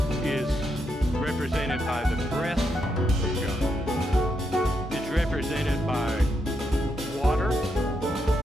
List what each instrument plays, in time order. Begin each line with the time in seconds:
Already playing: fingered electric bass D2
0.09 nylon-string guitar D4 F#4 A4, cross-stick, high conga
0.15 steel pan D5
0.21 fingered electric bass D2, nylon-string guitar D4 F#4 A4, steel pan D5, closed hi-hat
0.28 steel pan D5
0.35 steel pan D5, closed hi-hat
0.43 steel pan D5
0.48 nylon-string guitar D4 F#4 A4, kick, closed hi-hat
0.62 fingered electric bass D2, cross-stick
0.75 closed hi-hat, low conga
0.87 nylon-string guitar D4 F#4 A4, closed hi-hat
1.01 fingered electric bass E2, kick, closed hi-hat
1.13 nylon-string guitar B3 E4 A4
1.26 fingered electric bass E2, nylon-string guitar B3 E4 A4, closed hi-hat
1.40 closed hi-hat
1.52 nylon-string guitar B3 E4 A4, steel pan E5, kick, cross-stick, closed hi-hat
1.66 fingered electric bass E2, steel pan F#5, high conga
1.78 nylon-string guitar B3 E4 A4, closed hi-hat, low conga
1.86 steel pan G#5
1.92 closed hi-hat
2.04 fingered electric bass E2, steel pan F#5, kick, closed hi-hat, high conga
2.17 nylon-string guitar B3 E4 G#4, cross-stick, high conga
2.31 fingered electric bass D2, nylon-string guitar B3 E4 G#4, steel pan E5, closed hi-hat
2.44 closed hi-hat
2.56 fingered electric bass E2, nylon-string guitar B3 E4 G#4, steel pan D5, kick, snare
2.70 high tom
2.75 steel pan F#5
2.82 fingered electric bass F#2, mid tom
2.96 nylon-string guitar B3 E4 F#4, floor tom
3.09 fingered electric bass F#2, kick, crash
3.22 nylon-string guitar C#4 F#4 A4
3.35 nylon-string guitar C#4 F#4 B4, closed hi-hat
3.47 fingered electric bass C#2, cross-stick, closed hi-hat
3.60 nylon-string guitar C#4 F#4 A4, steel pan C#4 E4, kick, closed hi-hat
3.86 steel pan B3 G#4, nylon-string guitar C#4 F#4 A4, closed hi-hat
4.00 fingered electric bass F#2, cross-stick, closed hi-hat
4.13 steel pan A3 F#4, kick, closed hi-hat
4.38 nylon-string guitar C#4 F#4 A4, closed hi-hat
4.51 steel pan A3 F#4, nylon-string guitar C#4 F#4 A4, cross-stick, closed hi-hat
4.64 nylon-string guitar C#4 F#4 A4, kick, closed hi-hat
4.90 steel pan G#3 E4, nylon-string guitar C#4 F#4 A4, cross-stick, closed hi-hat
4.99 steel pan E4
5.04 steel pan E4, closed hi-hat
5.15 fingered electric bass C#2, steel pan E4, kick, closed hi-hat
5.22 steel pan E4
5.29 nylon-string guitar C#4 E4 G#4, steel pan E4
5.37 steel pan E4
5.42 nylon-string guitar C#4 E4 G#4, steel pan E4, closed hi-hat
5.51 steel pan E4
5.55 fingered electric bass G#1, steel pan E4, cross-stick, closed hi-hat
5.67 nylon-string guitar C#4 E4 G#4, steel pan E4, kick, closed hi-hat
5.74 steel pan E4
5.83 steel pan E4
5.92 nylon-string guitar C#4 E4 G#4, closed hi-hat
6.07 fingered electric bass C#2, cross-stick, closed hi-hat
6.20 kick, closed hi-hat
6.46 nylon-string guitar C#4 E4 G#4, closed hi-hat
6.59 nylon-string guitar C#4 E4 G#4, cross-stick, closed hi-hat
6.72 nylon-string guitar C#4 E4 G#4, kick, closed hi-hat
6.97 nylon-string guitar C#4 E4 G#4, cross-stick, closed hi-hat
7.12 closed hi-hat
7.23 fingered electric bass B1, steel pan A3 F#4, kick, closed hi-hat
7.36 nylon-string guitar B3 D4 F#4
7.48 steel pan A3 F#4, nylon-string guitar B3 D4 F#4, closed hi-hat
7.63 fingered electric bass F#2, cross-stick, closed hi-hat
7.75 nylon-string guitar B3 D4 G#4, steel pan B3 G#4, kick, closed hi-hat
8.01 nylon-string guitar B3 D4 E4, steel pan C#4 A4, closed hi-hat
8.14 fingered electric bass B1, cross-stick, closed hi-hat
8.28 steel pan D4 A4, kick, closed hi-hat